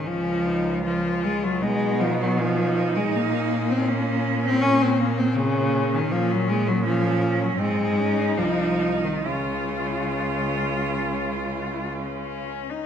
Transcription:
<<
  \new Staff \with { instrumentName = "Cello" } { \time 4/4 \key des \major \tempo 4 = 78 des'8 ees'8 f'4 ees'4 des'4 | des'1 | des'4 des'4 ees'2 | f'2. des'8. ees'16 | }
  \new Staff \with { instrumentName = "Cello" } { \time 4/4 \key des \major r2 ces'4 ees'4~ | ees'4 des'4 bes4 bes4~ | bes4 des'4 c'8 des'8 ees'4 | f'2.~ f'8 r8 | }
  \new Staff \with { instrumentName = "Cello" } { \clef bass \time 4/4 \key des \major f4 f8 aes16 ges16 aes8 f16 ges16 f8. aes16 | bes8. c'16 bes8. c'16 des'16 c'16 bes16 c'16 des8. ees16 | f16 ges16 aes16 ges16 f8. ges16 aes4 f8. ees16 | des2.~ des8 r8 | }
  \new Staff \with { instrumentName = "Cello" } { \clef bass \time 4/4 \key des \major des,2 ces2 | bes,1 | bes,2 aes,4 c,4 | des,2.~ des,8. r16 | }
>>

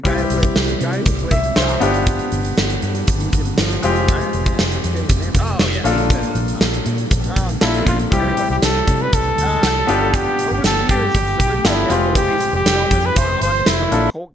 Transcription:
<<
  \new Staff \with { instrumentName = "Flugelhorn" } { \time 4/4 \key c \major \tempo 4 = 119 r1 | r1 | r1 | r2. e'8 f'8 |
g'8. g'16 a'8. b'16 a'2 | g'8. g'16 a'8 g'4. e'8 f'8 | g'8. g'4 b'16 c''8 c''8 e'4 | }
  \new Staff \with { instrumentName = "Grand piano" } { \time 4/4 \key c \major << { r2 r8 e''8 c''4 | r1 | r1 | r1 |
r1 | r1 | r1 | } \\ { <g c' e' g'>2.~ <g c' e' g'>8 <b d' f' g'>8~ | <b d' f' g'>2.~ <b d' f' g'>8 <aes c' f' g'>8~ | <aes c' f' g'>2.~ <aes c' f' g'>8 <bes d' f' a'>8~ | <bes d' f' a'>2. <bes d' f' a'>4 |
<g c' e' g'>2.~ <g c' e' g'>8 <b d' f' g'>8~ | <b d' f' g'>2. <b d' f' a'>8 <aes c' f' g'>8~ | <aes c' f' g'>2.~ <aes c' f' g'>8 <bes d' f' a'>8 | } >> }
  \new Staff \with { instrumentName = "Fingered electric bass" } { \clef bass \time 4/4 \key c \major c,8 c,8 c,8 c8 c,8 c,8 c,8 g,,8~ | g,,8 g,,8 g,,8 g,8 g,,8 g,,8 g,,8 f,,8~ | f,,8 f,,8 f,,8 f,8 f,,8 f,,8 f,,8 bes,,8~ | bes,,8 bes,,8 bes,,8 bes,8 bes,,8 bes,,8 bes,,8 bes,,8 |
c,8 r16 c,16 c,8 c8 c,8 d,8 c,8 g,,8~ | g,,8 r16 g,,16 g,,8 g,8 g,,8 b,,8 g,,8 f,,8~ | f,,8 r16 f,,16 f,,8 f,8 f,,8 g,,8 f,,8 bes,,8 | }
  \new DrumStaff \with { instrumentName = "Drums" } \drummode { \time 4/4 <hh bd>16 hh16 hh16 <hh bd>16 sn16 hh16 hh16 hh16 <hh bd>16 hh16 <hh bd>16 hh16 sn16 hh16 hh16 hh16 | <hh bd>16 hh16 hh16 hh16 sn16 hh16 hh16 hh16 <hh bd>16 hh16 <hh bd>16 hh16 sn16 hh16 hh16 hh16 | <hh bd>16 hh16 hh16 <hh bd>16 sn16 hh16 hh16 hh16 <hh bd>16 hh16 <hh bd>16 hh16 sn16 hh16 hh16 hh16 | <hh bd>16 hh16 hh16 hh16 sn16 hh16 hh16 hh16 <hh bd>16 hh16 <hh bd>16 hh16 sn16 hh16 <hh bd>16 hh16 |
<hh bd>8 hh8 <hh sn>8 <hh bd>8 <hh bd>8 hh8 <hh sn>8 hh8 | <hh bd>8 hh8 <hh sn>8 <hh bd>8 <hh bd>8 <hh bd>8 <hh sn>8 hh8 | <hh bd>8 hh8 <hh sn>8 <hh bd>8 <hh bd>8 hh8 <hh sn>8 hh8 | }
>>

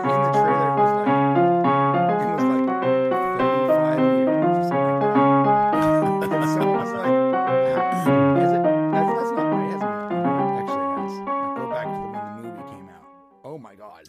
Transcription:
\new Staff \with { instrumentName = "Grand piano" } { \time 4/4 \key des \lydian \tempo 4 = 206 <des des' des''>4 <aes aes' aes''>8 <des des' des''>4 <aes aes' aes''>4 <des des' des''>8~ | <des des' des''>8 <f f' f''>4 <des des' des''>4 <f f' f''>8 <aes aes' aes''>4 | <c c' c''>4 <ges ges' ges''>8 <c c' c''>4 <ges ges' ges''>4 <c c' c''>8~ | <c c' c''>8 <ees ees' ees''>4 <c c' c''>4 <ees ees' ees''>8 <f f' f''>4 |
<des des' des''>4 <aes aes' aes''>8 <des des' des''>4 <aes aes' aes''>4 <ees ees' ees''>8~ | <ees ees' ees''>8 <g g' g''>4 <ees ees' ees''>4 <g g' g''>8 <bes bes' bes''>4 | <c c' c''>4 <ges ges' ges''>8 <c c' c''>4 <ges ges' ges''>4 <des des' des''>8~ | <des des' des''>8 <f f' f''>4 <ees ees' ees''>4 <g g' g''>8 <bes bes' bes''>4 |
<ees ees' ees''>8 <g g' g''>4 <aes aes' aes''>4 <f f' f''>8 <des des' des''>8 <g g' g''>8~ | <g g' g''>8 <des' des'' des'''>4 <g g' g''>4 <des' des'' des'''>4 <bes bes' bes''>8 | <ees ees' ees''>8 <g g' g''>4 <aes aes' aes''>4 <f f' f''>8 <des des' des''>8 <g g' g''>8~ | <g g' g''>8 <des' des'' des'''>4 <g g' g''>4 <des' des'' des'''>4 <g g' g''>8 | }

